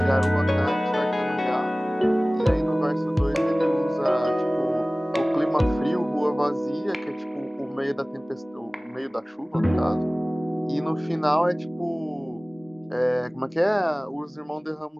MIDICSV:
0, 0, Header, 1, 6, 480
1, 0, Start_track
1, 0, Key_signature, 4, "major"
1, 0, Tempo, 895522
1, 1322, Time_signature, 4, 2, 24, 8
1, 7939, End_track
2, 0, Start_track
2, 0, Title_t, "Brass ensemble"
2, 0, Program_c, 0, 61
2, 0, Note_on_c, 0, 63, 82
2, 0, Note_on_c, 0, 71, 75
2, 0, Note_on_c, 0, 78, 76
2, 1304, Note_off_c, 0, 63, 0
2, 1305, Note_off_c, 0, 71, 0
2, 1305, Note_off_c, 0, 78, 0
2, 7939, End_track
3, 0, Start_track
3, 0, Title_t, "Clean electric guitar"
3, 0, Program_c, 1, 27
3, 260, Note_on_c, 1, 73, 74
3, 264, Note_on_c, 1, 68, 65
3, 356, Note_off_c, 1, 73, 0
3, 358, Note_off_c, 1, 68, 0
3, 361, Note_on_c, 1, 71, 89
3, 364, Note_on_c, 1, 66, 74
3, 493, Note_off_c, 1, 71, 0
3, 495, Note_off_c, 1, 66, 0
3, 501, Note_on_c, 1, 69, 85
3, 504, Note_on_c, 1, 63, 72
3, 597, Note_off_c, 1, 69, 0
3, 598, Note_off_c, 1, 63, 0
3, 603, Note_on_c, 1, 68, 86
3, 606, Note_on_c, 1, 63, 68
3, 734, Note_off_c, 1, 68, 0
3, 736, Note_off_c, 1, 63, 0
3, 742, Note_on_c, 1, 66, 80
3, 744, Note_on_c, 1, 61, 67
3, 1301, Note_off_c, 1, 66, 0
3, 1302, Note_off_c, 1, 61, 0
3, 7939, End_track
4, 0, Start_track
4, 0, Title_t, "Synth keys"
4, 0, Program_c, 2, 88
4, 0, Control_c, 2, 64, 127
4, 0, Note_on_c, 2, 54, 83
4, 0, Note_on_c, 2, 57, 78
4, 0, Note_on_c, 2, 59, 76
4, 0, Note_on_c, 2, 63, 72
4, 0, Note_on_c, 2, 69, 92
4, 1077, Note_on_c, 2, 66, 88
4, 1083, Note_off_c, 2, 57, 0
4, 1089, Note_on_c, 2, 57, 68
4, 1273, Note_off_c, 2, 66, 0
4, 1280, Note_off_c, 2, 57, 0
4, 1286, Note_on_c, 2, 70, 73
4, 1289, Note_off_c, 2, 54, 0
4, 1301, Note_off_c, 2, 59, 0
4, 1308, Note_off_c, 2, 63, 0
4, 1315, Note_off_c, 2, 69, 0
4, 1317, Note_on_c, 2, 71, 101
4, 1320, Note_off_c, 2, 70, 0
4, 1323, Note_on_c, 2, 52, 56
4, 1326, Note_on_c, 2, 56, 51
4, 1329, Control_c, 2, 64, 0
4, 1329, Note_on_c, 2, 63, 63
4, 1330, Note_off_c, 2, 63, 0
4, 1330, Note_on_c, 2, 63, 81
4, 1411, Control_c, 2, 64, 127
4, 1656, Note_off_c, 2, 52, 0
4, 1658, Note_off_c, 2, 56, 0
4, 1785, Note_off_c, 2, 63, 0
4, 1795, Note_on_c, 2, 73, 89
4, 1809, Note_on_c, 2, 64, 69
4, 1814, Note_off_c, 2, 71, 0
4, 1933, Note_on_c, 2, 71, 86
4, 1935, Note_off_c, 2, 64, 0
4, 1942, Note_off_c, 2, 73, 0
4, 1947, Note_on_c, 2, 63, 65
4, 2167, Note_off_c, 2, 63, 0
4, 2174, Note_on_c, 2, 75, 96
4, 2184, Note_off_c, 2, 71, 0
4, 2187, Note_on_c, 2, 66, 71
4, 2270, Note_off_c, 2, 75, 0
4, 2276, Note_on_c, 2, 75, 105
4, 2278, Note_off_c, 2, 66, 0
4, 2289, Note_on_c, 2, 66, 81
4, 2737, Note_off_c, 2, 75, 0
4, 2744, Note_off_c, 2, 66, 0
4, 2756, Note_on_c, 2, 73, 90
4, 2770, Note_on_c, 2, 64, 73
4, 2989, Note_off_c, 2, 64, 0
4, 2996, Note_on_c, 2, 71, 89
4, 3002, Note_on_c, 2, 56, 56
4, 3006, Note_off_c, 2, 73, 0
4, 3006, Note_on_c, 2, 59, 48
4, 3009, Note_on_c, 2, 66, 59
4, 3010, Control_c, 2, 64, 0
4, 3010, Note_on_c, 2, 63, 70
4, 3099, Control_c, 2, 64, 127
4, 4418, Note_off_c, 2, 71, 0
4, 4425, Note_off_c, 2, 63, 0
4, 4900, Note_off_c, 2, 56, 0
4, 4902, Note_off_c, 2, 59, 0
4, 4904, Note_off_c, 2, 66, 0
4, 5115, Note_on_c, 2, 52, 76
4, 5141, Note_on_c, 2, 56, 69
4, 5166, Note_on_c, 2, 59, 71
4, 5169, Control_c, 2, 64, 0
4, 5192, Note_on_c, 2, 63, 72
4, 5218, Note_on_c, 2, 66, 88
4, 5273, Control_c, 2, 64, 127
4, 6758, Note_off_c, 2, 52, 0
4, 6784, Note_off_c, 2, 56, 0
4, 6809, Note_off_c, 2, 59, 0
4, 6836, Note_off_c, 2, 63, 0
4, 6862, Note_off_c, 2, 66, 0
4, 7939, End_track
5, 0, Start_track
5, 0, Title_t, "808-style bass"
5, 0, Program_c, 3, 38
5, 0, Note_on_c, 3, 42, 102
5, 341, Note_off_c, 3, 42, 0
5, 7939, End_track
6, 0, Start_track
6, 0, Title_t, "Drums"
6, 122, Note_on_c, 9, 42, 78
6, 175, Note_off_c, 9, 42, 0
6, 1322, Note_on_c, 9, 36, 116
6, 1376, Note_off_c, 9, 36, 0
6, 1701, Note_on_c, 9, 36, 93
6, 1755, Note_off_c, 9, 36, 0
6, 1802, Note_on_c, 9, 26, 113
6, 1856, Note_off_c, 9, 26, 0
6, 2763, Note_on_c, 9, 26, 106
6, 2817, Note_off_c, 9, 26, 0
6, 3003, Note_on_c, 9, 36, 102
6, 3056, Note_off_c, 9, 36, 0
6, 3723, Note_on_c, 9, 26, 109
6, 3777, Note_off_c, 9, 26, 0
6, 4686, Note_on_c, 9, 26, 99
6, 4739, Note_off_c, 9, 26, 0
6, 5164, Note_on_c, 9, 43, 91
6, 5165, Note_on_c, 9, 38, 90
6, 5218, Note_off_c, 9, 38, 0
6, 5218, Note_off_c, 9, 43, 0
6, 7939, End_track
0, 0, End_of_file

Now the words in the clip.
garoa cai encharcando o jaco, e aí no verso 2 ele usa, tipo, o clima frio, rua vazia, que é, tipo, o meio da tempestade, o meio da chuva, no caso, e no final é, tipo, é, como é que é? Os irmãos derramam